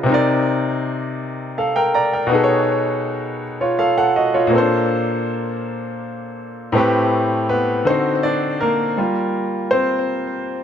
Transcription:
Already playing: D#5
0.03 C3 C4
0.09 D#4 A#4
0.14 D5
1.58 A4 F5
1.76 A#4 G5
1.94 D5 A#5
2.13 A#4 G5
2.27 B2 B3
2.31 D#4 G#4 A4
2.38 B4
2.44 C#5
3.61 F4 C#5
3.79 A4 F5
3.98 A4 F#5
4.16 F#4 D#5
4.34 F4 C#5
4.47 A#2 A#3
4.53 C4 A4
4.58 D4 C5
6.72 A2 A3 C4
6.77 G4 B4
7.49 B3 B4
7.85 D3 C4 D#4 F#4 A4 C5
7.90 C5
8.23 D4 D5
8.61 A#3 A#4
8.97 G3 A#3 F4
9.71 C4 C5

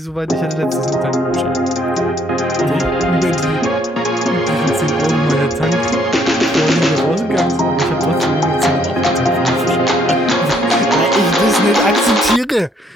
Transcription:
0.28 F3 C4 F4 G4 G#4 D#5 G5, closed hi-hat
0.32 D#5
0.51 closed hi-hat
0.62 C4 F4 G#4 D#5 G#5
0.72 C4 F4 G#4 D#5 G5, closed hi-hat
0.83 closed hi-hat
0.88 F3, closed hi-hat
0.92 C4 F4 G4 G#4 D#5 A#5, closed hi-hat
1.13 C4 F4 G#4 D#5 F5, closed hi-hat
1.25 C4 F4 G#4 D#5 F5
1.32 F3 F4 G4 G#4, closed hi-hat
1.36 F5
1.46 C4 F4 G#4 D#5 F5
1.55 C4 F4 G#4 D#5 F5, closed hi-hat
1.66 closed hi-hat
1.71 closed hi-hat
1.76 C4 F4 G#4 D#5 G5, closed hi-hat
1.95 F3 C4 F4 G4 G#4 D#5 G5, closed hi-hat
2.17 closed hi-hat
2.29 C4 F4 G#4 D#5 G#5
2.38 C4 F4 G#4 D#5 G5, closed hi-hat
2.50 closed hi-hat
2.54 F3, closed hi-hat
2.59 C4 F4 G4 G#4 D#5 A#5, closed hi-hat
2.80 C4 F4 G#4 D#5 F5, closed hi-hat
2.92 C4 F4 G#4 D#5 F5
2.99 F3 F4 G4 G#4, closed hi-hat
3.03 F5
3.12 C4 F4 G#4 D#5 F5
3.22 C4 F4 G#4 D#5 F5, closed hi-hat
3.33 closed hi-hat
3.38 closed hi-hat
3.42 C4 F4 G#4 D#5 G5, closed hi-hat
3.62 A#3 F4 G#4 C5 C#5 G#5, closed hi-hat
3.84 closed hi-hat
3.96 A#3 F4 G#4 C#5 A#5
4.05 A#3 F4 G#4 C#5 G#5, closed hi-hat
4.17 closed hi-hat
4.21 A#3, closed hi-hat
4.26 A#3 F4 G#4 C5 C#5 C6, closed hi-hat
4.47 A#3 F4 G#4 C#5 G5, closed hi-hat
4.58 A#3 F4 G#4 C#5 G5
4.66 A#3 F4 G#4 C5, closed hi-hat
4.70 C#5
4.79 A#3 F4 G#4 C#5 G5
4.88 A#3 F4 G#4 C#5 G5, closed hi-hat
5.00 closed hi-hat
5.04 closed hi-hat
5.09 A#3 F4 G#4 C#5 G#5, closed hi-hat
5.28 A#3 F4 G#4 C5 C#5 G#5, closed hi-hat
5.51 closed hi-hat
5.63 A#3 F4 G#4 C#5 A#5
5.72 A#3 F4 G#4 C#5 G#5, closed hi-hat
5.83 closed hi-hat
5.88 A#3, closed hi-hat
5.92 A#3 F4 G#4 C5 C#5 C6, closed hi-hat
6.13 A#3 F4 G#4 C#5 G5, snare, closed hi-hat
6.25 A#3 F4 G#4 C#5 G5, snare
6.34 closed hi-hat
6.41 snare
6.46 A#3 F4 G#4 C#5 G5
6.55 A#3 F4 G#4 C#5 G5, snare, closed hi-hat
6.66 snare, closed hi-hat
6.71 A#3, closed hi-hat
6.76 A#3 F4 G#4 C5 C#5 G#5, closed hi-hat
6.83 snare
6.95 F2 D#3 F3 G#3 C4 F4 G4 G#4 D#5 G5, clap, closed hi-hat, riser
6.99 D#5
7.17 closed hi-hat
7.29 C4 F4 G#4 D#5 G#5
7.38 C4 F4 G#4 D#5 F5 G5, clap, closed hi-hat
7.50 closed hi-hat
7.58 F3 C4 F4 G4 G#4 D#5 A#5, closed hi-hat
7.80 C4 F4 G#4 D#5 F5, clap, closed hi-hat
7.91 C4 F4 G#4 D#5 F5
7.99 F3 F4 G4 G#4, closed hi-hat
8.03 F5
8.12 C4 F4 G#4 D#5 F5
8.22 C4 F4 G#4 D#5 F5, clap, closed hi-hat
8.42 C4 F4 G#4 D#5 G5 G#5, closed hi-hat
8.62 F3 C4 F4 G4 G#4 D#5 F5 G5, clap, closed hi-hat
8.75 F5
8.84 closed hi-hat
8.96 C4 F4 G#4 D#5 G#5
9.04 C4 F4 G#4 D#5 F5 G5, clap, closed hi-hat
9.16 closed hi-hat
9.25 F3 C4 F4 G4 G#4 D#5 F5 A#5, closed hi-hat
9.46 C4 F4 G#4 D#5 F5, clap, closed hi-hat
9.58 C4 F4 G#4 D#5 F5
9.66 F3 F4 G4 G#4, closed hi-hat
9.70 F5
9.79 C4 F4 G#4 D#5 F5
9.88 C4 F4 G#4 D#5 F5, clap, closed hi-hat
10.09 C4 F4 G#4 D#5 F5 G5, closed hi-hat
10.28 A#2 F3 A#3 C#4 F4 G#4 C5 C#5 G#5, clap, closed hi-hat
10.32 C#5
10.51 clap, closed hi-hat
10.63 A#3 F4 G#4 C#5 A#5
10.71 A#3 F4 G#4 C#5 F5 G#5, clap, closed hi-hat
10.83 closed hi-hat
10.92 A#3 F4 G#4 C5 C#5 A#5 C6, clap, closed hi-hat
11.13 A#3 F4 G#4 C#5 G5, clap, closed hi-hat
11.25 A#3 F4 G#4 C#5 G5
11.32 A#3 F4 G#4 C5 C#5, clap, closed hi-hat
11.46 A#3 F4 G#4 C#5 G5
11.55 A#3 F4 G#4 C#5 G5, clap, closed hi-hat
11.76 A#3 F4 G#4 C#5 G#5, clap, closed hi-hat
11.95 A#3 F4 G#4 C5 C#5 G#5, clap, closed hi-hat
11.99 C#5
12.08 clap
12.17 clap, closed hi-hat
12.29 A#3 F4 G#4 C#5 A#5 C6, clap

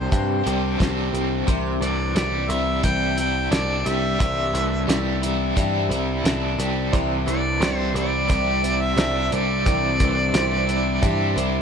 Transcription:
Already playing: C3 G3 C4 D4 G4 C5
0.11 G2 C3 G3 C4 D4 G4, kick, closed hi-hat
0.46 C2 C3 G3 C4 D4 G4, closed hi-hat
0.79 C2 C3 G3 C4 D4 G4, kick, snare, closed hi-hat
1.13 C2 C4 D4 G4, closed hi-hat
1.47 C2 C3 E3 G3 C4 D4 G4, kick, closed hi-hat
1.80 C2 E3 G3 C4 D4 G4 D5, closed hi-hat
2.15 C2 G3 C4 D4 G4 D5, snare, closed hi-hat
2.48 C2 G3 C4 D4 E4 G4 E5, closed hi-hat
2.83 C2 C3 E3 G3 C4 D4 G4 G5, kick, closed hi-hat
3.17 G3 C4 D4 E4 G4 G5, closed hi-hat
3.51 C2 G3 C4 D4 G4 D5, snare, closed hi-hat
3.86 C2 G3 C4 D4 G4 E5, closed hi-hat
4.20 C2 C3 E3 G3 C4 D4 G4, kick, closed hi-hat
4.53 C2 E3 C4 D4 G4, closed hi-hat
4.57 G3
4.88 C2 G3 C4 D4 G4, snare, closed hi-hat
5.22 G3 C4 D4 E4 G4, closed hi-hat
5.56 G2 C3 E3 G3 C4 D4 G4, kick, closed hi-hat
5.89 C2 G3 C4 D4 E4 G4, closed hi-hat
6.24 C2 G3 C4 D4 G4, snare, closed hi-hat
6.58 C2 G3 C4 D4 G4, closed hi-hat
6.92 C2 C3 E3 G3 C4 D4 E4 G4 C5 D5, kick, closed hi-hat
7.26 C2 E3 G3 C4 D4 G4, closed hi-hat
7.30 D5
7.60 C2 G3 C4 D4 E4 G4 C5 D5, snare, closed hi-hat
7.77 C5
7.94 C2 G3 C4 D4 E4 G4, closed hi-hat
7.99 D5
8.28 C2 C3 E3 G3 C4 D4 E4 G4 C5 D5, kick, closed hi-hat
8.62 G3 C4 D4 E4 G4 C5 D5, closed hi-hat
8.82 E5
8.95 C2 G3 C4 D4 E4 G4 C5 D5, snare, closed hi-hat
9.31 C2 G3 C4 D4 G4 D5, closed hi-hat
9.65 C2 C3 E3 G3 C4 D4 E4 G4 C5 D5, kick, closed hi-hat
10.00 C2 E3 G3 C4 D4 G4, kick, closed hi-hat
10.34 C2 G3 C4 D4 E4 G4 C5 D5, snare, closed hi-hat
10.68 G3 C4 D4 E4 G4, closed hi-hat
11.02 G2 C3 E3 G3 C4 D4 E4 G4 C5 E5, kick, closed hi-hat
11.36 C2 G3 C4 D4 E4 G4 C5 E5, closed hi-hat

